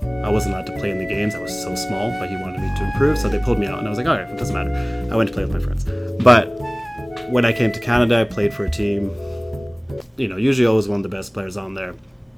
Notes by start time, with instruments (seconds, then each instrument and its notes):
0.00 upright bass B1, vibraphone D4 F#4 A4 C#5, flute F#5, shaker
0.26 shaker
0.39 shaker
0.61 vibraphone D4 F#4 A4 C#5, shaker
0.76 flute E5, low conga, shaker
0.99 shaker
1.13 low conga, shaker
1.34 vibraphone D4 F#4 A4 C#5, shaker
1.49 flute F#5, high conga, shaker
1.72 high conga, shaker
1.85 shaker
2.09 high conga, shaker
2.21 shaker
2.45 high conga, shaker
2.57 upright bass F#1, flute G#5, low conga, shaker
2.82 shaker
2.93 upright bass G#1, vibraphone D4 F#4 G#4 B4, shaker
3.18 shaker
3.31 flute F#5, shaker
3.54 vibraphone D4 F#4 G#4 D5, shaker
3.67 low conga, shaker
3.91 shaker
4.05 flute F5, low conga, shaker
4.26 vibraphone D4 F#4 G#4 B4, shaker
4.39 upright bass C#2, vibraphone D4 F4 G#4 B4, high conga, shaker
4.64 high conga, shaker
4.77 upright bass B1, shaker
5.01 high conga, shaker
5.13 shaker
5.37 upright bass C#2, high conga, shaker
5.50 upright bass F1, low conga, shaker
5.75 shaker
5.85 upright bass F#2, vibraphone E4 G#4 A4 C#5, shaker
6.10 shaker
6.21 vibraphone E4 G#4 A4 E5, shaker
6.47 shaker
6.60 flute A5, low conga, shaker
6.84 flute G#5, shaker
6.95 vibraphone E4 G#4 A4 E5, low conga, shaker
7.09 flute F#5
7.21 shaker
7.34 flute E5, shaker
7.57 shaker
7.70 shaker
7.84 flute D#5
7.94 upright bass D#2, high conga, shaker
8.06 shaker
8.30 flute E5, high conga, shaker
8.43 low conga, shaker
8.67 upright bass D#2, shaker
8.78 upright bass E2, vibraphone F#4 G#4 B4 D5, shaker
9.04 shaker
9.15 vibraphone F#4 G#4 B4 E5, shaker
9.40 shaker
9.53 low conga, shaker
9.77 shaker
9.88 vibraphone F#4 G#4 B4 C#5, low conga, shaker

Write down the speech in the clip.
I wasn't allowed to play in the games. I was so small, but he wanted me to improve, so they pulled me out, and I was like, all right, it doesn't matter. I went to play with my friends. But when I came to Canada, I played for a team. You know, usually always one of the best players on there.